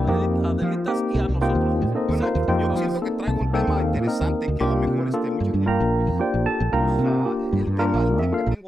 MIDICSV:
0, 0, Header, 1, 3, 480
1, 0, Start_track
1, 0, Tempo, 531915
1, 313, Time_signature, 4, 2, 24, 8
1, 7715, End_track
2, 0, Start_track
2, 0, Title_t, "Tine electric piano"
2, 0, Program_c, 0, 4
2, 74, Note_on_c, 0, 58, 83
2, 74, Note_on_c, 0, 60, 79
2, 75, Note_on_c, 0, 75, 72
2, 77, Note_on_c, 0, 63, 81
2, 78, Note_on_c, 0, 67, 98
2, 298, Note_off_c, 0, 75, 0
2, 654, Note_off_c, 0, 58, 0
2, 654, Note_off_c, 0, 60, 0
2, 655, Note_off_c, 0, 63, 0
2, 656, Note_off_c, 0, 67, 0
2, 791, Note_on_c, 0, 58, 91
2, 793, Note_on_c, 0, 63, 78
2, 793, Note_on_c, 0, 67, 104
2, 794, Note_on_c, 0, 60, 80
2, 1145, Note_off_c, 0, 58, 0
2, 1146, Note_off_c, 0, 60, 0
2, 1146, Note_off_c, 0, 63, 0
2, 1146, Note_off_c, 0, 67, 0
2, 1273, Note_on_c, 0, 60, 77
2, 1274, Note_on_c, 0, 58, 89
2, 1276, Note_on_c, 0, 63, 75
2, 1277, Note_on_c, 0, 65, 92
2, 1283, Note_on_c, 0, 79, 86
2, 1285, Note_on_c, 0, 75, 71
2, 1286, Note_on_c, 0, 72, 71
2, 1287, Note_on_c, 0, 67, 71
2, 1626, Note_off_c, 0, 60, 0
2, 1627, Note_off_c, 0, 58, 0
2, 1628, Note_off_c, 0, 63, 0
2, 1628, Note_off_c, 0, 65, 0
2, 1726, Note_off_c, 0, 75, 0
2, 1726, Note_off_c, 0, 79, 0
2, 1727, Note_off_c, 0, 72, 0
2, 1728, Note_off_c, 0, 67, 0
2, 1757, Note_on_c, 0, 58, 77
2, 1758, Note_on_c, 0, 60, 65
2, 1758, Note_on_c, 0, 63, 69
2, 1762, Note_on_c, 0, 69, 76
2, 1772, Note_on_c, 0, 75, 78
2, 1778, Note_on_c, 0, 72, 61
2, 1779, Note_on_c, 0, 70, 56
2, 1996, Note_off_c, 0, 75, 0
2, 1999, Note_off_c, 0, 72, 0
2, 2000, Note_off_c, 0, 70, 0
2, 2007, Note_on_c, 0, 65, 70
2, 2009, Note_on_c, 0, 77, 85
2, 2010, Note_on_c, 0, 72, 74
2, 2011, Note_on_c, 0, 70, 68
2, 2108, Note_off_c, 0, 58, 0
2, 2108, Note_off_c, 0, 63, 0
2, 2109, Note_off_c, 0, 60, 0
2, 2110, Note_off_c, 0, 69, 0
2, 2230, Note_off_c, 0, 65, 0
2, 2235, Note_off_c, 0, 77, 0
2, 2236, Note_off_c, 0, 70, 0
2, 2236, Note_off_c, 0, 72, 0
2, 2236, Note_on_c, 0, 58, 83
2, 2236, Note_on_c, 0, 60, 70
2, 2236, Note_on_c, 0, 63, 80
2, 2241, Note_on_c, 0, 65, 86
2, 2245, Note_on_c, 0, 79, 82
2, 2249, Note_on_c, 0, 75, 69
2, 2250, Note_on_c, 0, 67, 64
2, 2253, Note_on_c, 0, 72, 65
2, 2587, Note_off_c, 0, 58, 0
2, 2587, Note_off_c, 0, 60, 0
2, 2588, Note_off_c, 0, 63, 0
2, 2590, Note_off_c, 0, 65, 0
2, 2687, Note_off_c, 0, 79, 0
2, 2689, Note_off_c, 0, 67, 0
2, 2689, Note_off_c, 0, 75, 0
2, 2691, Note_off_c, 0, 72, 0
2, 2723, Note_on_c, 0, 58, 81
2, 2724, Note_on_c, 0, 63, 63
2, 2725, Note_on_c, 0, 69, 83
2, 2726, Note_on_c, 0, 60, 66
2, 2958, Note_on_c, 0, 81, 60
2, 3071, Note_off_c, 0, 58, 0
2, 3072, Note_off_c, 0, 60, 0
2, 3072, Note_off_c, 0, 63, 0
2, 3072, Note_off_c, 0, 69, 0
2, 3180, Note_off_c, 0, 81, 0
2, 3190, Note_on_c, 0, 58, 96
2, 3190, Note_on_c, 0, 63, 82
2, 3191, Note_on_c, 0, 60, 88
2, 3193, Note_on_c, 0, 69, 107
2, 3195, Note_on_c, 0, 79, 74
2, 3418, Note_off_c, 0, 79, 0
2, 3433, Note_on_c, 0, 77, 62
2, 3545, Note_off_c, 0, 58, 0
2, 3545, Note_off_c, 0, 60, 0
2, 3545, Note_off_c, 0, 63, 0
2, 3546, Note_off_c, 0, 69, 0
2, 3657, Note_off_c, 0, 77, 0
2, 3673, Note_on_c, 0, 63, 74
2, 3674, Note_on_c, 0, 58, 78
2, 3674, Note_on_c, 0, 60, 77
2, 3676, Note_on_c, 0, 75, 68
2, 3679, Note_on_c, 0, 70, 89
2, 4026, Note_off_c, 0, 63, 0
2, 4027, Note_off_c, 0, 58, 0
2, 4027, Note_off_c, 0, 60, 0
2, 4029, Note_off_c, 0, 70, 0
2, 4122, Note_off_c, 0, 75, 0
2, 4152, Note_on_c, 0, 58, 92
2, 4154, Note_on_c, 0, 62, 90
2, 4154, Note_on_c, 0, 65, 86
2, 4155, Note_on_c, 0, 67, 103
2, 4506, Note_off_c, 0, 58, 0
2, 4506, Note_off_c, 0, 62, 0
2, 4506, Note_off_c, 0, 65, 0
2, 4507, Note_off_c, 0, 67, 0
2, 4633, Note_on_c, 0, 62, 76
2, 4634, Note_on_c, 0, 58, 89
2, 4634, Note_on_c, 0, 65, 82
2, 4636, Note_on_c, 0, 69, 94
2, 4986, Note_off_c, 0, 58, 0
2, 4986, Note_off_c, 0, 62, 0
2, 4986, Note_off_c, 0, 65, 0
2, 4987, Note_off_c, 0, 69, 0
2, 5106, Note_on_c, 0, 62, 82
2, 5110, Note_on_c, 0, 58, 89
2, 5110, Note_on_c, 0, 65, 76
2, 5110, Note_on_c, 0, 70, 89
2, 5121, Note_on_c, 0, 82, 91
2, 5124, Note_on_c, 0, 79, 69
2, 5126, Note_on_c, 0, 77, 65
2, 5462, Note_off_c, 0, 62, 0
2, 5464, Note_off_c, 0, 58, 0
2, 5464, Note_off_c, 0, 65, 0
2, 5464, Note_off_c, 0, 70, 0
2, 5564, Note_off_c, 0, 82, 0
2, 5565, Note_off_c, 0, 79, 0
2, 5567, Note_off_c, 0, 77, 0
2, 5589, Note_on_c, 0, 58, 69
2, 5590, Note_on_c, 0, 65, 73
2, 5591, Note_on_c, 0, 67, 82
2, 5593, Note_on_c, 0, 62, 67
2, 5601, Note_on_c, 0, 79, 86
2, 5603, Note_on_c, 0, 72, 60
2, 5607, Note_on_c, 0, 74, 66
2, 5830, Note_off_c, 0, 79, 0
2, 5830, Note_on_c, 0, 81, 102
2, 5831, Note_off_c, 0, 72, 0
2, 5833, Note_off_c, 0, 74, 0
2, 5835, Note_on_c, 0, 69, 76
2, 5943, Note_off_c, 0, 58, 0
2, 5944, Note_off_c, 0, 65, 0
2, 5944, Note_off_c, 0, 67, 0
2, 5945, Note_off_c, 0, 62, 0
2, 6064, Note_off_c, 0, 81, 0
2, 6066, Note_on_c, 0, 58, 78
2, 6067, Note_off_c, 0, 69, 0
2, 6068, Note_on_c, 0, 65, 69
2, 6071, Note_on_c, 0, 62, 76
2, 6071, Note_on_c, 0, 70, 93
2, 6073, Note_on_c, 0, 82, 78
2, 6076, Note_on_c, 0, 79, 61
2, 6078, Note_on_c, 0, 77, 64
2, 6422, Note_off_c, 0, 58, 0
2, 6423, Note_off_c, 0, 65, 0
2, 6424, Note_off_c, 0, 62, 0
2, 6424, Note_off_c, 0, 70, 0
2, 6519, Note_off_c, 0, 82, 0
2, 6521, Note_off_c, 0, 79, 0
2, 6522, Note_off_c, 0, 77, 0
2, 6544, Note_on_c, 0, 58, 77
2, 6546, Note_on_c, 0, 62, 64
2, 6546, Note_on_c, 0, 67, 88
2, 6548, Note_on_c, 0, 65, 69
2, 6900, Note_off_c, 0, 58, 0
2, 6901, Note_off_c, 0, 62, 0
2, 6901, Note_off_c, 0, 67, 0
2, 6902, Note_off_c, 0, 65, 0
2, 7030, Note_on_c, 0, 58, 99
2, 7032, Note_on_c, 0, 62, 95
2, 7032, Note_on_c, 0, 65, 89
2, 7032, Note_on_c, 0, 70, 113
2, 7383, Note_off_c, 0, 58, 0
2, 7384, Note_off_c, 0, 62, 0
2, 7384, Note_off_c, 0, 65, 0
2, 7384, Note_off_c, 0, 70, 0
2, 7393, Note_on_c, 0, 76, 79
2, 7506, Note_off_c, 0, 76, 0
2, 7511, Note_on_c, 0, 58, 73
2, 7511, Note_on_c, 0, 65, 70
2, 7513, Note_on_c, 0, 69, 75
2, 7514, Note_on_c, 0, 62, 65
2, 7527, Note_on_c, 0, 77, 92
2, 7640, Note_off_c, 0, 77, 0
2, 7651, Note_on_c, 0, 70, 67
2, 7715, Note_off_c, 0, 58, 0
2, 7715, Note_off_c, 0, 62, 0
2, 7715, Note_off_c, 0, 65, 0
2, 7715, Note_off_c, 0, 69, 0
2, 7715, Note_off_c, 0, 70, 0
2, 7715, End_track
3, 0, Start_track
3, 0, Title_t, "Fretless electric bass"
3, 0, Program_c, 1, 35
3, 65, Note_on_c, 1, 41, 97
3, 499, Note_off_c, 1, 41, 0
3, 554, Note_on_c, 1, 53, 81
3, 769, Note_off_c, 1, 53, 0
3, 1031, Note_on_c, 1, 36, 84
3, 1144, Note_off_c, 1, 36, 0
3, 1160, Note_on_c, 1, 36, 80
3, 1375, Note_off_c, 1, 36, 0
3, 1398, Note_on_c, 1, 39, 94
3, 1639, Note_on_c, 1, 46, 91
3, 1653, Note_off_c, 1, 39, 0
3, 1742, Note_off_c, 1, 46, 0
3, 1881, Note_on_c, 1, 39, 82
3, 1983, Note_off_c, 1, 39, 0
3, 2120, Note_on_c, 1, 39, 93
3, 2223, Note_off_c, 1, 39, 0
3, 2235, Note_on_c, 1, 41, 93
3, 2450, Note_off_c, 1, 41, 0
3, 2472, Note_on_c, 1, 53, 77
3, 2688, Note_off_c, 1, 53, 0
3, 2953, Note_on_c, 1, 36, 73
3, 3065, Note_off_c, 1, 36, 0
3, 3072, Note_on_c, 1, 36, 83
3, 3291, Note_off_c, 1, 36, 0
3, 3314, Note_on_c, 1, 39, 93
3, 3556, Note_on_c, 1, 46, 89
3, 3569, Note_off_c, 1, 39, 0
3, 3661, Note_off_c, 1, 46, 0
3, 3799, Note_on_c, 1, 39, 84
3, 3903, Note_off_c, 1, 39, 0
3, 4040, Note_on_c, 1, 38, 91
3, 4143, Note_off_c, 1, 38, 0
3, 4154, Note_on_c, 1, 36, 86
3, 4370, Note_off_c, 1, 36, 0
3, 4394, Note_on_c, 1, 48, 81
3, 4609, Note_off_c, 1, 48, 0
3, 4876, Note_on_c, 1, 43, 79
3, 4987, Note_off_c, 1, 43, 0
3, 4997, Note_on_c, 1, 43, 77
3, 5213, Note_off_c, 1, 43, 0
3, 5236, Note_on_c, 1, 34, 88
3, 5478, Note_on_c, 1, 41, 86
3, 5491, Note_off_c, 1, 34, 0
3, 5581, Note_off_c, 1, 41, 0
3, 5719, Note_on_c, 1, 34, 81
3, 5822, Note_off_c, 1, 34, 0
3, 5958, Note_on_c, 1, 34, 95
3, 6062, Note_off_c, 1, 34, 0
3, 6070, Note_on_c, 1, 36, 90
3, 6287, Note_off_c, 1, 36, 0
3, 6306, Note_on_c, 1, 48, 83
3, 6524, Note_off_c, 1, 48, 0
3, 6790, Note_on_c, 1, 43, 81
3, 6903, Note_off_c, 1, 43, 0
3, 6920, Note_on_c, 1, 43, 82
3, 7134, Note_off_c, 1, 43, 0
3, 7162, Note_on_c, 1, 34, 96
3, 7394, Note_off_c, 1, 34, 0
3, 7394, Note_on_c, 1, 41, 93
3, 7498, Note_off_c, 1, 41, 0
3, 7638, Note_on_c, 1, 34, 87
3, 7715, Note_off_c, 1, 34, 0
3, 7715, End_track
0, 0, End_of_file